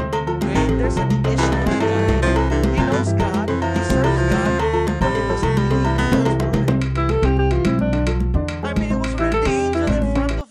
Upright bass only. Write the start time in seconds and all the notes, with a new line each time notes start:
Already playing: D2
0.54 A1
0.96 C2
1.66 G2
2.08 C2
2.78 G2
3.19 F2
3.89 C2
4.31 D2
5.01 A1
5.42 C2
6.12 C2
6.53 C2
7.22 C2
7.65 B1
8.34 E2
8.76 A1
9.45 E2
9.87 A1